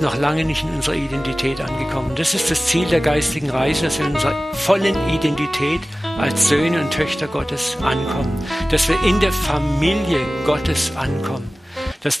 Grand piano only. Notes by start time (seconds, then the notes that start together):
Already playing: A#3 D#4 G#4 C#5
1.11 C4 F4 A#4 D#5
2.34 A#3 D#4 G#4 B4
2.76 A#2 D#4 G#4 A#4
3.57 G#3 C#4 F#4 A#4
4.81 G#3 C#4 F#4 A#4
6.17 A#2 D#4 G#4 B4
6.58 E3 F#3 B3 G#4
7.80 G3 C4 F4 A4
8.05 F#3 B3 E4 G#4
9.02 F#3 B3 E4 G#4
9.83 G#3 C#4 F#4 A4
10.25 C#3 A#3 E4 G4
11.06 A#3 C#4 E4 G4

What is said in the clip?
noch lange nicht in unserer Identität angekommen. Das ist das Ziel der geistigen Reise, dass wir in unserer vollen Identität als Söhne und Töchter Gottes ankommen. Dass wir in der Familie Gottes ankommen. Dass